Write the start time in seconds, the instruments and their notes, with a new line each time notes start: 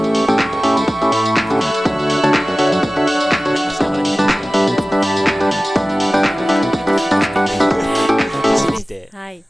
Already playing: analog synth bass A1, synth stab A2 C#4 G4 A4 E5, ambient pad E4 A4 B4 E5, string section A4 G5 C#6
0.04 closed hi-hat, tambourine
0.13 ambient pad B5 C#6, open hi-hat
0.28 analog synth bass A1, synth stab A2 C#4 G4 A4 G5, closed hi-hat, tambourine
0.39 kick, clap, closed hi-hat, tambourine
0.53 analog synth bass C#2, closed hi-hat, tambourine
0.63 synth stab A2 C#4 G4 A4 E5, open hi-hat
0.77 analog synth bass C#2, closed hi-hat, tambourine
0.88 kick, closed hi-hat, tambourine
1.02 synth stab A2 C#4 G4 A4 E5, closed hi-hat, tambourine
1.12 analog synth bass A2, open hi-hat
1.25 closed hi-hat, tambourine
1.37 kick, clap, closed hi-hat, tambourine
1.50 synth stab D3 C#4 G4 A4 F#5, closed hi-hat, tambourine
1.61 analog synth bass D2, ambient pad D4, string section C#5 C#6 E6 F#6, open hi-hat
1.74 closed hi-hat, tambourine
1.85 analog synth bass D2, synth stab D3 D4 F#4 C#5 E5, kick, closed hi-hat, tambourine
1.99 ambient pad F#5, closed hi-hat, tambourine
2.10 open hi-hat
2.24 analog synth bass D2, synth stab D3 D4 F#4 C#5 A5, closed hi-hat, tambourine
2.34 kick, clap, closed hi-hat, tambourine
2.48 analog synth bass F#2, closed hi-hat, tambourine
2.59 synth stab D3 D4 F#4 C#5 E5, open hi-hat
2.72 analog synth bass F#2, closed hi-hat, tambourine
2.83 kick, closed hi-hat, tambourine
2.96 synth stab D3 D4 F#4 C#5 E5, closed hi-hat, tambourine
3.07 open hi-hat
3.20 closed hi-hat, tambourine
3.32 kick, clap, closed hi-hat, tambourine
3.45 synth stab D3 D4 F#4 C#5 F#5, closed hi-hat, tambourine
3.56 open hi-hat
3.70 closed hi-hat, tambourine
3.80 analog synth bass G1, synth stab G3 D4 G4 B4 E5, ambient pad G4, string section G4 E5 B5, kick, closed hi-hat, tambourine
3.93 ambient pad B5, closed hi-hat, tambourine
4.05 ambient pad D5, open hi-hat
4.19 analog synth bass G1, synth stab G3 D4 G4 B4 A5, closed hi-hat, tambourine
4.29 kick, clap, closed hi-hat, tambourine
4.36 ambient pad A5
4.43 analog synth bass B1, closed hi-hat, tambourine
4.54 synth stab G3 D4 G4 B4 E5, open hi-hat
4.67 analog synth bass B1, closed hi-hat, tambourine
4.78 kick, closed hi-hat, tambourine
4.92 synth stab G3 D4 G4 B4 E5, closed hi-hat, tambourine
5.02 analog synth bass G2, open hi-hat
5.16 closed hi-hat, tambourine
5.27 kick, clap, closed hi-hat, tambourine
5.40 synth stab G3 D4 G4 B4 G5, closed hi-hat, tambourine
5.51 analog synth bass G1, ambient pad E4, string section D5 F#5, open hi-hat
5.65 closed hi-hat, tambourine
5.76 analog synth bass G1, synth stab G3 D4 G4 B4 E5, ambient pad B4, kick, closed hi-hat, tambourine
5.89 closed hi-hat, tambourine
6.00 open hi-hat
6.14 analog synth bass G1, synth stab G3 D4 G4 B4 G5, tambourine
6.24 kick, clap, closed hi-hat, tambourine
6.38 analog synth bass B1, closed hi-hat, tambourine
6.49 synth stab G3 D4 G4 B4 E5, open hi-hat
6.63 analog synth bass B1, closed hi-hat, tambourine
6.73 kick, closed hi-hat, tambourine
6.87 synth stab G3 D4 G4 B4 E5, closed hi-hat, tambourine
6.98 open hi-hat
7.11 analog synth bass G2, synth stab G3 D4 G4 B4 D5, closed hi-hat, tambourine
7.22 kick, clap, closed hi-hat, tambourine
7.36 synth stab G3 D4 G4 B4 F#5, closed hi-hat, tambourine
7.46 open hi-hat
7.60 analog synth bass B1, synth stab D4 G4 B4 E5, closed hi-hat, tambourine
7.70 analog synth bass A1, synth stab A2, ambient pad A4, string section A4 G5 C#6, kick, closed hi-hat, tambourine
7.84 ambient pad E5, closed hi-hat, tambourine
7.95 open hi-hat
8.01 ambient pad B5
8.09 analog synth bass A1, synth stab A2 C#4 G4 A4 G5, closed hi-hat, tambourine
8.16 ambient pad C#6, kick, closed hi-hat
8.20 clap, tambourine
8.33 analog synth bass C#2, closed hi-hat, tambourine
8.44 synth stab A2 C#4 G4 A4 E5, open hi-hat
8.58 analog synth bass C#2, closed hi-hat, tambourine
8.68 kick, closed hi-hat, tambourine